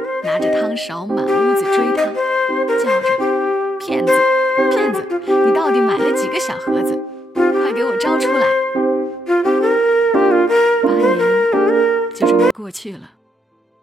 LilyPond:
<<
  \new Staff \with { instrumentName = "Shakuhachi" } { \time 4/4 \key c \minor \tempo 4 = 172 c''8 ees''8 ees''4 r4. g'8~ | g'8 g'4 ees''8 c''4. bes'8 | c''8 c''8 g'2 r8 c''8~ | c''4. aes'8 g'8 f'8 g'4 |
g'4 bes'8 c''2 r8 | r4 f'8 g'8 bes'4 c''8 c''8~ | c''4. r4 f'8 g'8 bes'8~ | bes'4 g'8 f'8 bes'4 r8 c''8 |
bes'4 g'8 bes'4 r4 c''8 | }
  \new Staff \with { instrumentName = "Upright piano" } { \time 4/4 \key c \minor r4 <c' ees' g'>8 r4. <c' ees' g'>8 r8 | r4 <c' ees' g'>8 r4. <c' ees' g'>8 r8 | r4 <c' ees' g'>8 r4. <c' ees' g'>8 r8 | r4 <c' ees' g'>8 r4. <c' ees' g'>8 r8 |
r4 <c' ees' g'>8 r4. <c' ees' g'>8 r8 | r4 <c' ees' g'>8 r4. <c' ees' g'>8 r8 | r4 <c' ees' g'>8 r4. <c' ees' g'>8 r8 | r4 <bes d' f'>8 r4. <bes d' f'>8 r8 |
r4 <bes d' aes'>8 r4. <bes d' f'>8 r8 | }
>>